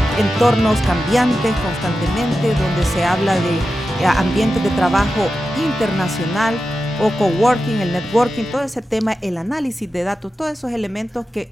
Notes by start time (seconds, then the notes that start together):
Already playing: D4 A4 E5
0.00 D2 D3 A3
0.10 G2 G3 D4 G4, ride
0.35 A2 A3 E4 A4, snare
0.47 high tom
0.59 mid tom
0.71 C3 C4 G4, floor tom
0.83 D2 D3 A3 D4, kick, closed hi-hat
1.08 D2, closed hi-hat
1.31 D2, snare, closed hi-hat
1.56 D2, kick, closed hi-hat
1.81 A1, closed hi-hat
2.06 D2, kick, closed hi-hat
2.19 snare
2.31 B1, snare, closed hi-hat
2.56 A3 D4, kick, closed hi-hat
2.60 D3
2.82 A1 A2 E3 A3, kick, closed hi-hat
3.08 A1, closed hi-hat
3.33 A1, snare, closed hi-hat
3.60 C2 C3 G3, kick, closed hi-hat
3.66 C4
3.87 G1, closed hi-hat
4.14 C2, kick, closed hi-hat
4.28 snare
4.42 E2, high tom
4.70 mid tom
4.84 snare
4.98 D2 D3 A3 D4, kick, crash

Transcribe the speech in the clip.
entornos cambiantes constantemente, donde se habla de eh, ambientes de trabajo internacional o coworking, el networking, todo ese tema, el análisis de datos, todos esos elementos que